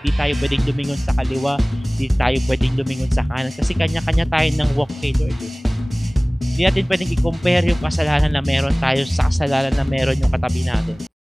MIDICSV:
0, 0, Header, 1, 3, 480
1, 0, Start_track
1, 0, Tempo, 508044
1, 63, Time_signature, 4, 2, 24, 8
1, 10458, End_track
2, 0, Start_track
2, 0, Title_t, "Fingered electric bass"
2, 0, Program_c, 0, 33
2, 68, Note_on_c, 0, 35, 90
2, 233, Note_off_c, 0, 35, 0
2, 307, Note_on_c, 0, 35, 75
2, 473, Note_off_c, 0, 35, 0
2, 549, Note_on_c, 0, 47, 85
2, 714, Note_off_c, 0, 47, 0
2, 913, Note_on_c, 0, 35, 72
2, 990, Note_off_c, 0, 35, 0
2, 1028, Note_on_c, 0, 35, 94
2, 1193, Note_off_c, 0, 35, 0
2, 1508, Note_on_c, 0, 33, 84
2, 1673, Note_off_c, 0, 33, 0
2, 1746, Note_on_c, 0, 33, 73
2, 1911, Note_off_c, 0, 33, 0
2, 1986, Note_on_c, 0, 35, 92
2, 2152, Note_off_c, 0, 35, 0
2, 2226, Note_on_c, 0, 35, 87
2, 2391, Note_off_c, 0, 35, 0
2, 2465, Note_on_c, 0, 47, 79
2, 2631, Note_off_c, 0, 47, 0
2, 2832, Note_on_c, 0, 35, 85
2, 2910, Note_off_c, 0, 35, 0
2, 2944, Note_on_c, 0, 38, 84
2, 3110, Note_off_c, 0, 38, 0
2, 3552, Note_on_c, 0, 42, 86
2, 3629, Note_off_c, 0, 42, 0
2, 3666, Note_on_c, 0, 32, 80
2, 3753, Note_off_c, 0, 32, 0
2, 3794, Note_on_c, 0, 33, 67
2, 3901, Note_off_c, 0, 33, 0
2, 3901, Note_on_c, 0, 35, 88
2, 4068, Note_off_c, 0, 35, 0
2, 4146, Note_on_c, 0, 35, 90
2, 4311, Note_off_c, 0, 35, 0
2, 4383, Note_on_c, 0, 47, 85
2, 4550, Note_off_c, 0, 47, 0
2, 4749, Note_on_c, 0, 35, 82
2, 4828, Note_off_c, 0, 35, 0
2, 4861, Note_on_c, 0, 35, 81
2, 5029, Note_off_c, 0, 35, 0
2, 5342, Note_on_c, 0, 33, 89
2, 5509, Note_off_c, 0, 33, 0
2, 5584, Note_on_c, 0, 33, 84
2, 5750, Note_off_c, 0, 33, 0
2, 5819, Note_on_c, 0, 35, 99
2, 5987, Note_off_c, 0, 35, 0
2, 6064, Note_on_c, 0, 35, 84
2, 6230, Note_off_c, 0, 35, 0
2, 6301, Note_on_c, 0, 47, 73
2, 6468, Note_off_c, 0, 47, 0
2, 6669, Note_on_c, 0, 35, 82
2, 6748, Note_off_c, 0, 35, 0
2, 6778, Note_on_c, 0, 47, 95
2, 6868, Note_off_c, 0, 47, 0
2, 7021, Note_on_c, 0, 47, 87
2, 7110, Note_off_c, 0, 47, 0
2, 7143, Note_on_c, 0, 42, 80
2, 7224, Note_off_c, 0, 42, 0
2, 7384, Note_on_c, 0, 38, 88
2, 7465, Note_off_c, 0, 38, 0
2, 7499, Note_on_c, 0, 40, 81
2, 7589, Note_off_c, 0, 40, 0
2, 7626, Note_on_c, 0, 38, 59
2, 7742, Note_off_c, 0, 38, 0
2, 7742, Note_on_c, 0, 40, 79
2, 7909, Note_off_c, 0, 40, 0
2, 7983, Note_on_c, 0, 40, 78
2, 8150, Note_off_c, 0, 40, 0
2, 8221, Note_on_c, 0, 52, 81
2, 8389, Note_off_c, 0, 52, 0
2, 8595, Note_on_c, 0, 40, 78
2, 8672, Note_off_c, 0, 40, 0
2, 8706, Note_on_c, 0, 40, 84
2, 8872, Note_off_c, 0, 40, 0
2, 9188, Note_on_c, 0, 38, 86
2, 9354, Note_off_c, 0, 38, 0
2, 9435, Note_on_c, 0, 38, 82
2, 9668, Note_off_c, 0, 38, 0
2, 9668, Note_on_c, 0, 40, 100
2, 9834, Note_off_c, 0, 40, 0
2, 9912, Note_on_c, 0, 40, 84
2, 10077, Note_off_c, 0, 40, 0
2, 10149, Note_on_c, 0, 52, 90
2, 10315, Note_off_c, 0, 52, 0
2, 10458, End_track
3, 0, Start_track
3, 0, Title_t, "Drums"
3, 65, Note_on_c, 9, 49, 79
3, 68, Note_on_c, 9, 64, 64
3, 69, Note_on_c, 9, 36, 100
3, 160, Note_off_c, 9, 49, 0
3, 162, Note_off_c, 9, 64, 0
3, 163, Note_off_c, 9, 36, 0
3, 309, Note_on_c, 9, 63, 71
3, 311, Note_on_c, 9, 46, 60
3, 404, Note_off_c, 9, 63, 0
3, 405, Note_off_c, 9, 46, 0
3, 435, Note_on_c, 9, 42, 49
3, 529, Note_off_c, 9, 42, 0
3, 549, Note_on_c, 9, 36, 93
3, 552, Note_on_c, 9, 38, 104
3, 554, Note_on_c, 9, 42, 54
3, 561, Note_on_c, 9, 62, 35
3, 643, Note_off_c, 9, 36, 0
3, 646, Note_off_c, 9, 38, 0
3, 649, Note_off_c, 9, 42, 0
3, 655, Note_off_c, 9, 62, 0
3, 675, Note_on_c, 9, 62, 36
3, 769, Note_off_c, 9, 62, 0
3, 789, Note_on_c, 9, 46, 65
3, 793, Note_on_c, 9, 63, 73
3, 793, Note_on_c, 9, 64, 74
3, 884, Note_off_c, 9, 46, 0
3, 888, Note_off_c, 9, 63, 0
3, 888, Note_off_c, 9, 64, 0
3, 917, Note_on_c, 9, 42, 47
3, 1011, Note_off_c, 9, 42, 0
3, 1027, Note_on_c, 9, 42, 66
3, 1029, Note_on_c, 9, 36, 94
3, 1029, Note_on_c, 9, 62, 33
3, 1029, Note_on_c, 9, 63, 73
3, 1122, Note_off_c, 9, 42, 0
3, 1124, Note_off_c, 9, 36, 0
3, 1124, Note_off_c, 9, 62, 0
3, 1124, Note_off_c, 9, 63, 0
3, 1163, Note_on_c, 9, 38, 35
3, 1257, Note_off_c, 9, 38, 0
3, 1267, Note_on_c, 9, 46, 49
3, 1269, Note_on_c, 9, 63, 71
3, 1362, Note_off_c, 9, 46, 0
3, 1363, Note_off_c, 9, 63, 0
3, 1392, Note_on_c, 9, 42, 41
3, 1487, Note_off_c, 9, 42, 0
3, 1496, Note_on_c, 9, 62, 40
3, 1500, Note_on_c, 9, 38, 98
3, 1505, Note_on_c, 9, 42, 55
3, 1507, Note_on_c, 9, 36, 104
3, 1591, Note_off_c, 9, 62, 0
3, 1594, Note_off_c, 9, 38, 0
3, 1599, Note_off_c, 9, 42, 0
3, 1601, Note_off_c, 9, 36, 0
3, 1628, Note_on_c, 9, 63, 79
3, 1722, Note_off_c, 9, 63, 0
3, 1739, Note_on_c, 9, 64, 73
3, 1743, Note_on_c, 9, 46, 60
3, 1833, Note_off_c, 9, 64, 0
3, 1838, Note_off_c, 9, 46, 0
3, 1869, Note_on_c, 9, 42, 39
3, 1963, Note_off_c, 9, 42, 0
3, 1982, Note_on_c, 9, 42, 62
3, 1982, Note_on_c, 9, 62, 28
3, 1982, Note_on_c, 9, 64, 65
3, 1985, Note_on_c, 9, 36, 100
3, 2076, Note_off_c, 9, 42, 0
3, 2076, Note_off_c, 9, 62, 0
3, 2076, Note_off_c, 9, 64, 0
3, 2080, Note_off_c, 9, 36, 0
3, 2101, Note_on_c, 9, 62, 37
3, 2196, Note_off_c, 9, 62, 0
3, 2222, Note_on_c, 9, 46, 60
3, 2225, Note_on_c, 9, 63, 64
3, 2317, Note_off_c, 9, 46, 0
3, 2319, Note_off_c, 9, 63, 0
3, 2351, Note_on_c, 9, 42, 49
3, 2445, Note_off_c, 9, 42, 0
3, 2464, Note_on_c, 9, 36, 95
3, 2467, Note_on_c, 9, 38, 87
3, 2469, Note_on_c, 9, 42, 56
3, 2471, Note_on_c, 9, 62, 33
3, 2559, Note_off_c, 9, 36, 0
3, 2561, Note_off_c, 9, 38, 0
3, 2564, Note_off_c, 9, 42, 0
3, 2566, Note_off_c, 9, 62, 0
3, 2588, Note_on_c, 9, 62, 33
3, 2682, Note_off_c, 9, 62, 0
3, 2704, Note_on_c, 9, 63, 71
3, 2704, Note_on_c, 9, 64, 73
3, 2706, Note_on_c, 9, 46, 65
3, 2799, Note_off_c, 9, 63, 0
3, 2799, Note_off_c, 9, 64, 0
3, 2800, Note_off_c, 9, 46, 0
3, 2830, Note_on_c, 9, 42, 47
3, 2924, Note_off_c, 9, 42, 0
3, 2941, Note_on_c, 9, 42, 58
3, 2944, Note_on_c, 9, 36, 106
3, 2947, Note_on_c, 9, 62, 34
3, 2947, Note_on_c, 9, 63, 74
3, 3036, Note_off_c, 9, 42, 0
3, 3039, Note_off_c, 9, 36, 0
3, 3041, Note_off_c, 9, 62, 0
3, 3041, Note_off_c, 9, 63, 0
3, 3072, Note_on_c, 9, 62, 34
3, 3167, Note_off_c, 9, 62, 0
3, 3185, Note_on_c, 9, 46, 50
3, 3188, Note_on_c, 9, 63, 67
3, 3279, Note_off_c, 9, 46, 0
3, 3283, Note_off_c, 9, 63, 0
3, 3312, Note_on_c, 9, 42, 43
3, 3407, Note_off_c, 9, 42, 0
3, 3418, Note_on_c, 9, 38, 99
3, 3423, Note_on_c, 9, 42, 62
3, 3424, Note_on_c, 9, 36, 105
3, 3513, Note_off_c, 9, 38, 0
3, 3518, Note_off_c, 9, 36, 0
3, 3518, Note_off_c, 9, 42, 0
3, 3553, Note_on_c, 9, 63, 76
3, 3648, Note_off_c, 9, 63, 0
3, 3662, Note_on_c, 9, 46, 63
3, 3662, Note_on_c, 9, 64, 75
3, 3756, Note_off_c, 9, 64, 0
3, 3757, Note_off_c, 9, 46, 0
3, 3789, Note_on_c, 9, 42, 39
3, 3884, Note_off_c, 9, 42, 0
3, 3899, Note_on_c, 9, 42, 59
3, 3902, Note_on_c, 9, 36, 105
3, 3904, Note_on_c, 9, 64, 64
3, 3993, Note_off_c, 9, 42, 0
3, 3997, Note_off_c, 9, 36, 0
3, 3999, Note_off_c, 9, 64, 0
3, 4019, Note_on_c, 9, 62, 37
3, 4113, Note_off_c, 9, 62, 0
3, 4138, Note_on_c, 9, 63, 71
3, 4140, Note_on_c, 9, 46, 60
3, 4233, Note_off_c, 9, 63, 0
3, 4235, Note_off_c, 9, 46, 0
3, 4266, Note_on_c, 9, 42, 46
3, 4361, Note_off_c, 9, 42, 0
3, 4381, Note_on_c, 9, 36, 111
3, 4382, Note_on_c, 9, 38, 95
3, 4385, Note_on_c, 9, 42, 55
3, 4386, Note_on_c, 9, 62, 32
3, 4476, Note_off_c, 9, 36, 0
3, 4477, Note_off_c, 9, 38, 0
3, 4479, Note_off_c, 9, 42, 0
3, 4481, Note_off_c, 9, 62, 0
3, 4620, Note_on_c, 9, 46, 72
3, 4626, Note_on_c, 9, 63, 74
3, 4626, Note_on_c, 9, 64, 77
3, 4714, Note_off_c, 9, 46, 0
3, 4721, Note_off_c, 9, 63, 0
3, 4721, Note_off_c, 9, 64, 0
3, 4747, Note_on_c, 9, 42, 52
3, 4842, Note_off_c, 9, 42, 0
3, 4857, Note_on_c, 9, 42, 61
3, 4861, Note_on_c, 9, 63, 75
3, 4862, Note_on_c, 9, 36, 104
3, 4952, Note_off_c, 9, 42, 0
3, 4955, Note_off_c, 9, 63, 0
3, 4957, Note_off_c, 9, 36, 0
3, 4996, Note_on_c, 9, 38, 36
3, 5091, Note_off_c, 9, 38, 0
3, 5097, Note_on_c, 9, 46, 53
3, 5107, Note_on_c, 9, 63, 77
3, 5192, Note_off_c, 9, 46, 0
3, 5201, Note_off_c, 9, 63, 0
3, 5224, Note_on_c, 9, 42, 43
3, 5319, Note_off_c, 9, 42, 0
3, 5334, Note_on_c, 9, 62, 38
3, 5338, Note_on_c, 9, 38, 108
3, 5342, Note_on_c, 9, 36, 109
3, 5342, Note_on_c, 9, 42, 62
3, 5428, Note_off_c, 9, 62, 0
3, 5432, Note_off_c, 9, 38, 0
3, 5436, Note_off_c, 9, 36, 0
3, 5437, Note_off_c, 9, 42, 0
3, 5469, Note_on_c, 9, 63, 84
3, 5563, Note_off_c, 9, 63, 0
3, 5577, Note_on_c, 9, 64, 74
3, 5582, Note_on_c, 9, 46, 60
3, 5672, Note_off_c, 9, 64, 0
3, 5677, Note_off_c, 9, 46, 0
3, 5704, Note_on_c, 9, 42, 43
3, 5798, Note_off_c, 9, 42, 0
3, 5817, Note_on_c, 9, 64, 63
3, 5819, Note_on_c, 9, 42, 63
3, 5820, Note_on_c, 9, 36, 110
3, 5911, Note_off_c, 9, 64, 0
3, 5914, Note_off_c, 9, 42, 0
3, 5915, Note_off_c, 9, 36, 0
3, 6054, Note_on_c, 9, 63, 75
3, 6060, Note_on_c, 9, 46, 54
3, 6149, Note_off_c, 9, 63, 0
3, 6154, Note_off_c, 9, 46, 0
3, 6188, Note_on_c, 9, 42, 49
3, 6282, Note_off_c, 9, 42, 0
3, 6300, Note_on_c, 9, 36, 98
3, 6301, Note_on_c, 9, 38, 96
3, 6303, Note_on_c, 9, 42, 57
3, 6308, Note_on_c, 9, 62, 31
3, 6395, Note_off_c, 9, 36, 0
3, 6395, Note_off_c, 9, 38, 0
3, 6398, Note_off_c, 9, 42, 0
3, 6403, Note_off_c, 9, 62, 0
3, 6433, Note_on_c, 9, 62, 36
3, 6527, Note_off_c, 9, 62, 0
3, 6540, Note_on_c, 9, 63, 69
3, 6540, Note_on_c, 9, 64, 68
3, 6542, Note_on_c, 9, 46, 66
3, 6635, Note_off_c, 9, 63, 0
3, 6635, Note_off_c, 9, 64, 0
3, 6636, Note_off_c, 9, 46, 0
3, 6667, Note_on_c, 9, 42, 53
3, 6761, Note_off_c, 9, 42, 0
3, 6775, Note_on_c, 9, 42, 64
3, 6777, Note_on_c, 9, 62, 33
3, 6777, Note_on_c, 9, 63, 76
3, 6779, Note_on_c, 9, 36, 106
3, 6870, Note_off_c, 9, 42, 0
3, 6872, Note_off_c, 9, 62, 0
3, 6872, Note_off_c, 9, 63, 0
3, 6874, Note_off_c, 9, 36, 0
3, 6899, Note_on_c, 9, 62, 37
3, 6915, Note_on_c, 9, 38, 37
3, 6994, Note_off_c, 9, 62, 0
3, 7010, Note_off_c, 9, 38, 0
3, 7016, Note_on_c, 9, 63, 70
3, 7018, Note_on_c, 9, 46, 52
3, 7110, Note_off_c, 9, 63, 0
3, 7113, Note_off_c, 9, 46, 0
3, 7145, Note_on_c, 9, 42, 42
3, 7240, Note_off_c, 9, 42, 0
3, 7245, Note_on_c, 9, 62, 38
3, 7245, Note_on_c, 9, 63, 59
3, 7257, Note_on_c, 9, 38, 95
3, 7260, Note_on_c, 9, 36, 96
3, 7261, Note_on_c, 9, 42, 59
3, 7339, Note_off_c, 9, 62, 0
3, 7339, Note_off_c, 9, 63, 0
3, 7351, Note_off_c, 9, 38, 0
3, 7355, Note_off_c, 9, 36, 0
3, 7356, Note_off_c, 9, 42, 0
3, 7381, Note_on_c, 9, 62, 39
3, 7381, Note_on_c, 9, 63, 85
3, 7475, Note_off_c, 9, 62, 0
3, 7475, Note_off_c, 9, 63, 0
3, 7489, Note_on_c, 9, 64, 74
3, 7495, Note_on_c, 9, 46, 58
3, 7584, Note_off_c, 9, 64, 0
3, 7590, Note_off_c, 9, 46, 0
3, 7623, Note_on_c, 9, 42, 44
3, 7717, Note_off_c, 9, 42, 0
3, 7732, Note_on_c, 9, 64, 63
3, 7739, Note_on_c, 9, 42, 63
3, 7741, Note_on_c, 9, 36, 108
3, 7827, Note_off_c, 9, 64, 0
3, 7833, Note_off_c, 9, 42, 0
3, 7835, Note_off_c, 9, 36, 0
3, 7850, Note_on_c, 9, 62, 40
3, 7944, Note_off_c, 9, 62, 0
3, 7975, Note_on_c, 9, 63, 70
3, 7983, Note_on_c, 9, 46, 58
3, 8069, Note_off_c, 9, 63, 0
3, 8077, Note_off_c, 9, 46, 0
3, 8111, Note_on_c, 9, 42, 48
3, 8205, Note_off_c, 9, 42, 0
3, 8222, Note_on_c, 9, 36, 95
3, 8223, Note_on_c, 9, 38, 94
3, 8225, Note_on_c, 9, 42, 54
3, 8316, Note_off_c, 9, 36, 0
3, 8317, Note_off_c, 9, 38, 0
3, 8320, Note_off_c, 9, 42, 0
3, 8352, Note_on_c, 9, 62, 33
3, 8446, Note_off_c, 9, 62, 0
3, 8461, Note_on_c, 9, 46, 68
3, 8465, Note_on_c, 9, 63, 78
3, 8465, Note_on_c, 9, 64, 70
3, 8555, Note_off_c, 9, 46, 0
3, 8560, Note_off_c, 9, 63, 0
3, 8560, Note_off_c, 9, 64, 0
3, 8594, Note_on_c, 9, 42, 52
3, 8688, Note_off_c, 9, 42, 0
3, 8700, Note_on_c, 9, 42, 61
3, 8704, Note_on_c, 9, 36, 105
3, 8709, Note_on_c, 9, 63, 75
3, 8795, Note_off_c, 9, 42, 0
3, 8798, Note_off_c, 9, 36, 0
3, 8803, Note_off_c, 9, 63, 0
3, 8837, Note_on_c, 9, 62, 36
3, 8931, Note_off_c, 9, 62, 0
3, 8942, Note_on_c, 9, 46, 54
3, 8953, Note_on_c, 9, 63, 70
3, 9037, Note_off_c, 9, 46, 0
3, 9047, Note_off_c, 9, 63, 0
3, 9075, Note_on_c, 9, 42, 40
3, 9170, Note_off_c, 9, 42, 0
3, 9183, Note_on_c, 9, 38, 95
3, 9187, Note_on_c, 9, 36, 104
3, 9187, Note_on_c, 9, 42, 64
3, 9188, Note_on_c, 9, 62, 33
3, 9277, Note_off_c, 9, 38, 0
3, 9282, Note_off_c, 9, 36, 0
3, 9282, Note_off_c, 9, 42, 0
3, 9282, Note_off_c, 9, 62, 0
3, 9330, Note_on_c, 9, 62, 42
3, 9330, Note_on_c, 9, 63, 90
3, 9425, Note_off_c, 9, 62, 0
3, 9425, Note_off_c, 9, 63, 0
3, 9427, Note_on_c, 9, 46, 60
3, 9440, Note_on_c, 9, 64, 68
3, 9522, Note_off_c, 9, 46, 0
3, 9535, Note_off_c, 9, 64, 0
3, 9549, Note_on_c, 9, 42, 42
3, 9644, Note_off_c, 9, 42, 0
3, 9663, Note_on_c, 9, 42, 66
3, 9668, Note_on_c, 9, 36, 113
3, 9676, Note_on_c, 9, 64, 66
3, 9758, Note_off_c, 9, 42, 0
3, 9762, Note_off_c, 9, 36, 0
3, 9771, Note_off_c, 9, 64, 0
3, 9796, Note_on_c, 9, 62, 38
3, 9891, Note_off_c, 9, 62, 0
3, 9907, Note_on_c, 9, 46, 65
3, 9909, Note_on_c, 9, 63, 66
3, 10001, Note_off_c, 9, 46, 0
3, 10004, Note_off_c, 9, 63, 0
3, 10035, Note_on_c, 9, 42, 48
3, 10129, Note_off_c, 9, 42, 0
3, 10148, Note_on_c, 9, 36, 105
3, 10148, Note_on_c, 9, 38, 101
3, 10150, Note_on_c, 9, 42, 56
3, 10242, Note_off_c, 9, 38, 0
3, 10243, Note_off_c, 9, 36, 0
3, 10245, Note_off_c, 9, 42, 0
3, 10278, Note_on_c, 9, 62, 35
3, 10373, Note_off_c, 9, 62, 0
3, 10387, Note_on_c, 9, 46, 67
3, 10392, Note_on_c, 9, 63, 66
3, 10392, Note_on_c, 9, 64, 73
3, 10458, Note_off_c, 9, 46, 0
3, 10458, Note_off_c, 9, 63, 0
3, 10458, Note_off_c, 9, 64, 0
3, 10458, End_track
0, 0, End_of_file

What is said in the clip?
Di tayo pwedeng lumingon sa kaliwa, di tayo pwedeng lumingon sa kanan, kasi kanya-kanya tayo ng walk kay Lord. Eh. Hindi natin pwedeng i-compare yung kasalanan na meron tayo sa kasalanan na meron yung katabi natin.